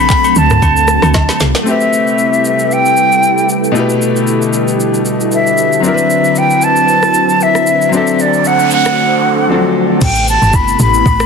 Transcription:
Already playing: string machine D3 F#3 A3 C4 F#4, flute B5
0.00 log drum bass C2
0.10 kick, clap, shaker
0.24 high agogo, shaker
0.36 log drum bass D2, flute A5, shaker
0.50 cross-stick, mid tom, shaker
0.62 log drum bass D2, kick, high agogo, shaker
0.77 shaker
0.88 cross-stick, shaker
1.02 log drum bass D2, cross-stick, high agogo, shaker
1.14 log drum bass D2, kick, snare, low woodblock, shaker
1.29 snare, high agogo, shaker
1.40 log drum bass C2, snare, shaker
1.55 snare, shaker
1.63 string machine C3 G3 E4 A4 B4, grand piano A3 C4, shaker
1.68 grand piano G4 B4, flute E5
1.81 shaker
1.93 shaker
2.07 shaker
2.19 shaker
2.33 shaker
2.45 shaker
2.59 shaker
2.71 flute G5, shaker
2.86 shaker
2.97 shaker
3.12 shaker
3.23 shaker
3.38 shaker
3.49 shaker
3.64 shaker
3.72 grand piano B2 A3 E4, string machine D3
3.76 grand piano G4 B4, shaker
3.90 shaker
4.02 shaker
4.16 shaker
4.27 shaker
4.42 shaker
4.53 shaker
4.68 shaker
4.80 shaker
4.94 shaker
5.06 shaker
5.21 shaker
5.32 flute E5, shaker
5.47 shaker
5.58 shaker
5.73 shaker
5.80 grand piano F#3 C4 D4, string machine F#3 C4 B4, shaker
5.85 grand piano E4 A#4, flute E5
5.94 grand piano B4, shaker
6.10 shaker
6.24 shaker
6.36 flute G5, shaker
6.50 shaker
6.62 flute A5, shaker
6.76 shaker
6.89 shaker
7.03 cross-stick, shaker
7.14 shaker
7.29 shaker
7.41 flute E5, shaker
7.55 cross-stick, shaker
7.67 shaker
7.82 shaker
7.89 grand piano F#3 C4, string machine C5, noise sweep
7.93 string machine D3 A3 F#4, grand piano D4 A4, flute E5, shaker
8.07 shaker
8.19 flute D5, shaker
8.34 shaker
8.45 flute F#5, shaker
8.60 shaker
8.71 flute F#5, shaker
8.85 cross-stick, shaker
9.48 grand piano F3 C4 D4 A4
9.54 grand piano F#3
10.01 log drum bass A1, string machine C3 A3 B3 E4 G4, flute G5, kick, crash, shaker
10.15 shaker
10.28 flute A5, shaker
10.42 log drum bass G1, shaker
10.53 flute B5, kick, shaker
10.68 shaker
10.79 log drum bass A1, flute B5, shaker
10.94 shaker
11.06 log drum bass A1, kick, shaker
11.20 cross-stick, shaker

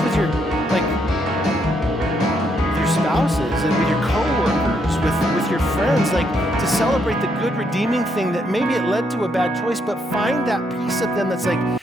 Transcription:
Already playing: clean electric guitar D#3 F#3 A#3 C#4 D#4 F#4 A#4, analog synth pad A#4 D#5 F#5 C#6
0.12 picked electric bass D#3, clean electric guitar C#4 D#4 A#4, kick, ride
0.32 kick, ride
0.51 clean electric guitar D#3 A#3 C#4 F#4, kick, ride
0.68 clean electric guitar D#3 F#3 A#3 C#4 D#4 F#4 A#4, snare, ride, tambourine
0.79 picked electric bass A#1
0.87 picked electric bass C#2, clean electric guitar C#4 D#4 A#4, ride
1.07 clean electric guitar F#2 C#3 E3 A#3 E4, picked electric bass F#2, analog synth pad A#4 E5, kick, crash
1.26 clean electric guitar E3 A#3 C#4 E4 F#4, ride
1.44 clean electric guitar C#3 E3 A#3 C#4 E4 F#4, snare, ride, tambourine
1.54 picked electric bass F#2
1.63 picked electric bass D#3, clean electric guitar E3 A#3 E4, kick, ride
1.82 picked electric bass A#2, kick, ride
2.00 clean electric guitar E3 A#3 C#4 F#4, kick, ride
2.19 clean electric guitar F#2 C#3 E3 A#3 C#4 E4 F#4, snare, ride, tambourine
2.28 picked electric bass F#2
2.38 clean electric guitar E3 A#3 E4, ride
2.57 picked electric bass E2, clean electric guitar E3 G#3 C#4 G#4 B4, analog synth pad B4 G#5, kick, ride
2.67 picked electric bass C#2
2.76 clean electric guitar E3 G#3 C#4 E4 G#4 B4, ride
2.85 picked electric bass E3
2.95 clean electric guitar E3 G#3 C#4 E4 G#4 B4, snare, ride, tambourine
3.14 picked electric bass E3, clean electric guitar C#4 G#4 B4, kick, ride
3.33 kick, ride
3.51 clean electric guitar E3 G#3 C#4 E4, kick, ride
3.69 clean electric guitar E3 G#3 C#4 E4 G#4 B4, snare, ride, tambourine
3.80 picked electric bass B1
3.88 picked electric bass B1, clean electric guitar C#4 G#4 B4, ride
4.07 picked electric bass C#2, clean electric guitar C#3 G#3 B3 E4 B4, analog synth pad E5 C#6, kick, crash
4.26 clean electric guitar E3 G#3 B3 E4 B4, ride
4.45 clean electric guitar E3 G#3 B3 E4 B4, snare, ride, tambourine
4.55 picked electric bass C#2
4.64 picked electric bass A#2, clean electric guitar B3 E4 B4, kick, ride
4.84 picked electric bass E2, kick, ride
5.02 clean electric guitar E3 G#3 B3 E4, kick, ride
5.21 clean electric guitar C#3 E3 G#3 B3 E4 B4, snare, ride, tambourine
5.30 picked electric bass C#3
5.39 clean electric guitar B3 E4 B4, ride
5.57 picked electric bass D#2, clean electric guitar D#3 F#3 C#4 D#4 A#4, analog synth pad A#4 D#5 F#5, kick, ride
5.69 picked electric bass C#2
5.77 clean electric guitar D#3 A#3 C#4 D#4 F#4 A#4, ride
5.88 picked electric bass D#3
5.96 clean electric guitar D#3 F#3 A#3 C#4 D#4 F#4 A#4, snare, ride, tambourine
6.15 picked electric bass F2, clean electric guitar C#4 D#4 A#4, kick, ride
6.32 clean electric guitar F#2 C#3 E3 A#3 E4, picked electric bass F#2, analog synth pad A#4 E5, kick, ride
6.53 picked electric bass G#1, clean electric guitar E3 A#3 C#4 F#4, kick, ride
6.70 picked electric bass A#1, clean electric guitar F#2 C#3 E3 A#3 C#4 E4 F#4, snare, ride, tambourine
6.89 picked electric bass C#2, clean electric guitar E3 A#3 E4, ride
7.09 clean electric guitar C#3 E3 G#3 B3 G#4
7.28 clean electric guitar E4
7.46 clean electric guitar B3
7.67 clean electric guitar C#3
7.84 clean electric guitar C#3 E3 G#3 B3 G#4
8.04 clean electric guitar B3
8.23 clean electric guitar G#3
8.42 clean electric guitar C#3
8.59 clean electric guitar B2 B3 D#4 F#4 C#5
8.80 clean electric guitar D#4
8.98 clean electric guitar C#4
9.17 clean electric guitar D#3
9.36 clean electric guitar F#3 B3 D#4 F#4 C#5
9.55 clean electric guitar C#4
9.72 clean electric guitar F#3
9.92 clean electric guitar D#3
10.10 clean electric guitar F#2 F#3 B3 E4 B4 C#5
10.30 clean electric guitar E4
10.49 clean electric guitar B3
10.68 clean electric guitar C#3
10.87 clean electric guitar E3 F#3 B3 E4 B4 C#5
11.04 clean electric guitar B3
11.24 clean electric guitar E3
11.43 clean electric guitar B2 F#3 B3 D4 F#4 D5
11.62 clean electric guitar B2

